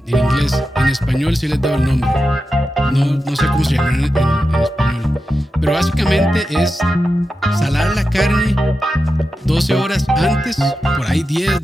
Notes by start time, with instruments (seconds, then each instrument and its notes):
0.13 fingered electric bass C2, clean electric guitar G4 A#4 D#5
0.39 fingered electric bass C2, muted clean electric guitar stroke
0.52 clean electric guitar G4 A#4 D#5
0.65 muted clean electric guitar stroke
0.76 fingered electric bass G1, clean electric guitar G4 A#4 D#5
0.89 muted clean electric guitar stroke
1.01 fingered electric bass A#1, muted clean electric guitar stroke
1.14 muted clean electric guitar stroke
1.27 fingered electric bass A#1, muted clean electric guitar stroke
1.52 fingered electric bass C2, muted clean electric guitar stroke
1.63 clean electric guitar G4 A#4 D#5
1.76 fingered electric bass D#2, muted clean electric guitar stroke
1.89 fingered electric bass C#2, muted clean electric guitar stroke
2.02 fingered electric bass C2, clean electric guitar G#4 C5 G5
2.14 fingered electric bass C#2, clean electric guitar G#4 C5 F5
2.40 muted clean electric guitar stroke
2.52 fingered electric bass C#2, clean electric guitar G#4 C5 F5
2.64 muted clean electric guitar stroke
2.76 fingered electric bass C#2, clean electric guitar G#4 C5 F5
2.89 fingered electric bass C#3, muted clean electric guitar stroke
3.02 muted clean electric guitar stroke
3.27 muted clean electric guitar stroke
3.39 fingered electric bass C#2, clean electric guitar G#4 C5 F5
3.53 muted clean electric guitar stroke
3.66 fingered electric bass D#2, muted clean electric guitar stroke
3.78 clean electric guitar G#4 C5 F5
3.90 fingered electric bass C#2, muted clean electric guitar stroke
4.03 muted clean electric guitar stroke
4.15 fingered electric bass D#2, clean electric guitar G4 A#4 D5
4.41 fingered electric bass D#2, muted clean electric guitar stroke
4.53 clean electric guitar G4 A#4 D5
4.67 muted clean electric guitar stroke
4.79 fingered electric bass C2, clean electric guitar G4 A#4 D5
4.91 muted clean electric guitar stroke
5.04 fingered electric bass D2, muted clean electric guitar stroke
5.15 muted clean electric guitar stroke
5.28 fingered electric bass D2, muted clean electric guitar stroke
5.54 fingered electric bass D#2, muted clean electric guitar stroke
5.67 clean electric guitar G4 A#4 D5
5.79 fingered electric bass F2, muted clean electric guitar stroke
5.92 fingered electric bass D2, muted clean electric guitar stroke
6.06 fingered electric bass D#2, clean electric guitar G4 A#4 D#5
6.18 fingered electric bass F2, clean electric guitar F4 G#4 D#5
6.44 muted clean electric guitar stroke
6.55 fingered electric bass F2, clean electric guitar F4 G#4 D#5
6.67 muted clean electric guitar stroke
6.80 fingered electric bass F2, clean electric guitar F4 G#4 D#5
6.94 fingered electric bass F3, muted clean electric guitar stroke
7.05 muted clean electric guitar stroke
7.30 muted clean electric guitar stroke
7.43 fingered electric bass G#2, clean electric guitar F4 G#4 D#5
7.55 muted clean electric guitar stroke
7.67 fingered electric bass G#1, muted clean electric guitar stroke
7.80 clean electric guitar F4 G#4 D#5
7.93 fingered electric bass A#1, muted clean electric guitar stroke
8.06 muted clean electric guitar stroke
8.18 fingered electric bass C2, clean electric guitar G4 A#4 D#5
8.46 fingered electric bass C2, muted clean electric guitar stroke
8.57 clean electric guitar G4 A#4 D#5
8.70 muted clean electric guitar stroke
8.82 clean electric guitar G4 A#4 D#5
8.95 fingered electric bass D#2, muted clean electric guitar stroke
9.08 muted clean electric guitar stroke
9.19 muted clean electric guitar stroke
9.33 muted clean electric guitar stroke
9.46 fingered electric bass C2
9.57 muted clean electric guitar stroke
9.70 fingered electric bass C3, clean electric guitar G4 A#4 D#5
9.83 muted clean electric guitar stroke
9.95 fingered electric bass C#2, muted clean electric guitar stroke
10.08 fingered electric bass C2, clean electric guitar G#4 C5 G5
10.20 fingered electric bass C#2, clean electric guitar G#4 C5 F5
10.48 muted clean electric guitar stroke
10.58 fingered electric bass C#3, clean electric guitar G#4 C5 F5
10.73 muted clean electric guitar stroke
10.83 fingered electric bass C#2, clean electric guitar G#4 C5 F5
10.98 muted clean electric guitar stroke
11.08 fingered electric bass F2, muted clean electric guitar stroke
11.36 muted clean electric guitar stroke
11.47 fingered electric bass C#2, clean electric guitar G#4 C5 F5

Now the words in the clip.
en inglés. En español sí les debo el nombre. No, no sé cómo se llamarán en, en español. Pero básicamente es salar la carne 12 horas antes, o por ahí 10,